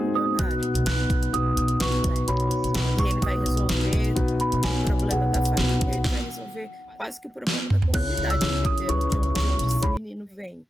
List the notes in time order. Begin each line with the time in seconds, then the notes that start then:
Already playing: G#2 G#3 C4 D#4 F#4 G#4
0.15 D#6
0.39 B1 B2 B3 D#4 F#4 B4 F#6, kick, closed hi-hat
0.51 closed hi-hat
0.63 closed hi-hat
0.74 B1, closed hi-hat
0.85 B1 B3 D#4 F#4 B4 F#6, snare, closed hi-hat
1.10 B1, kick, closed hi-hat
1.23 closed hi-hat
1.33 B1 B3 D#4 F#4 B4 D#6, closed hi-hat
1.57 B1, closed hi-hat
1.68 closed hi-hat
1.80 B1 B3 D#4 F#4 B4 C#6, snare, closed hi-hat
1.92 closed hi-hat
2.04 B1, kick, closed hi-hat
2.16 closed hi-hat
2.27 B1 B2 B3 D#4 F#4 C#5 B5, closed hi-hat
2.40 closed hi-hat
2.51 closed hi-hat
2.63 B1, closed hi-hat
2.74 B1 B3 D#4 F#4 B4, snare, closed hi-hat
2.98 B1 C#6, kick, closed hi-hat
3.11 closed hi-hat
3.22 B1 B3 D#4 F#4 B4 D#6, kick, closed hi-hat
3.46 B1, closed hi-hat
3.57 closed hi-hat
3.68 B1 B3 D#4 F#4 B4, snare, closed hi-hat
3.81 closed hi-hat
3.93 B1, kick, closed hi-hat
4.04 closed hi-hat
4.15 B1 B2 B3 D#4 F#4 B4, kick, closed hi-hat
4.28 closed hi-hat
4.40 B5, closed hi-hat
4.52 B1, closed hi-hat
4.62 B1 B3 D#4 F#4 C#5 G#5, snare, closed hi-hat
4.87 B1, kick, closed hi-hat
4.99 closed hi-hat
5.10 B1 B3 D#4 F#4 G#4 F#5, closed hi-hat
5.34 B1, closed hi-hat
5.45 closed hi-hat
5.57 B1 B3 D#4 F#4 B4, snare, closed hi-hat
5.69 closed hi-hat
5.81 B1, kick, closed hi-hat
5.93 closed hi-hat
6.04 kick, snare
7.47 snare
7.70 mid tom
7.82 floor tom
7.93 C#2 C#3 C#4 E4 G#4 C#5 F#6, kick, closed hi-hat, crash
8.17 C#2, closed hi-hat
8.30 E6, closed hi-hat
8.41 C#2 C#4 E4 G#4 C#5, snare, closed hi-hat
8.65 C#3 D#6, kick, closed hi-hat
8.78 closed hi-hat
8.88 C#2 C#4 E4 G#4 B4 C#6, closed hi-hat
9.01 closed hi-hat
9.12 C#2, kick, closed hi-hat
9.23 closed hi-hat
9.35 C#2 C#4 E4 G#4 C#5 C#6, snare, closed hi-hat
9.59 B1, closed hi-hat
9.71 closed hi-hat
9.82 C#2 C#3 C#4 E4 G#4 C#5 B5, kick, closed hi-hat